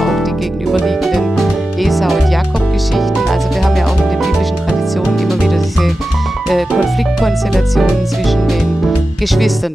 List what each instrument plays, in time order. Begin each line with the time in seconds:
Already playing: upright bass E1, tenor saxophone E3, trumpet A4
0.07 grand piano E3 A3 D4 G4 B4, open hi-hat
0.42 closed hi-hat
0.65 grand piano F#3 B3 E4 A4 C#5, open hi-hat
0.77 upright bass E2, ride
0.81 grand piano D4 G4 A4 D5
1.00 grand piano F#4 F#5, muted upright bass stroke, snare
1.13 upright bass G2, grand piano E4 G4 E5, hi-hat pedal, ride
1.17 grand piano A4
1.36 grand piano E3 A3 D4 G4, snare, ride
1.48 upright bass F#2, hi-hat pedal, ride
1.53 grand piano D4 G4 A4 D5
1.73 ride
1.84 upright bass E2, grand piano E3 A3 D4 G4, ride
1.89 grand piano E4 A4 E5
2.08 grand piano G4 D5 E5 G5, snare
2.19 upright bass D2, grand piano F#5, hi-hat pedal, ride
2.24 grand piano F#4
2.44 ride
2.55 upright bass G1, ride
2.59 grand piano E4 G4 A4 E5
2.90 upright bass A1, grand piano F#3 B3 E4 A4 D5 E5 G5, ride
2.94 grand piano G4
3.15 grand piano B4 B5, snare, ride
3.25 upright bass B1, grand piano A4 D5 E5 A5, hi-hat pedal, ride
3.39 snare
3.51 snare
3.61 upright bass C#2, grand piano G4 D5 E5 G5, hi-hat pedal, ride
3.74 snare
3.86 snare, ride
3.96 upright bass D2, grand piano E3 A3 D4 G4 G5, ride
4.00 grand piano D5 E5
4.20 grand piano B4 B5, snare
4.32 upright bass E2, grand piano A4 D5 E5 A5, hi-hat pedal, ride
4.57 ride
4.67 upright bass G2, grand piano E3 A3 D4 G4 D5 E5 G5, ride
5.04 upright bass A2, grand piano E3 A3 D4 G4, ride
5.17 snare
5.29 snare
5.39 upright bass F#2, grand piano E3 A3 D4 G4, hi-hat pedal, ride
5.63 ride
5.75 upright bass E2, grand piano D6, hi-hat pedal, ride
5.88 snare
5.99 grand piano C#6, muted upright bass stroke, snare
6.10 upright bass D2, grand piano B5, ride
6.26 grand piano C#6
6.34 grand piano B5, muted upright bass stroke
6.46 upright bass C#2, grand piano A5, hi-hat pedal, ride
6.70 grand piano F#3 B3 E4 A4 G5, muted upright bass stroke, ride
6.82 upright bass B1, grand piano F#5, ride
7.05 grand piano D5
7.17 upright bass A1, grand piano E5, ride
7.42 grand piano G4
7.52 upright bass G1, grand piano B4, hi-hat pedal, ride
7.75 grand piano E3 A3 D4 G4
7.80 grand piano D5
7.88 upright bass A#1, grand piano C#5, hi-hat pedal, ride
8.12 grand piano E5, snare, ride
8.24 upright bass A1, grand piano E3 A3 D4 G4, ride
8.48 snare
8.59 upright bass E2, ride
8.82 grand piano E3 A3 D4 E4, kick
8.94 upright bass D2, hi-hat pedal, ride
9.18 muted upright bass stroke, kick, ride
9.30 upright bass A2, grand piano D3 G3 C#4 F#4, ride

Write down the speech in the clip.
auch die gegenüberliegenden Esau und Jakob Geschichten. Also wir haben ja auch in den biblischen Traditionen immer wieder diese äh, Konfliktkonstellationen zwischen den Geschwistern.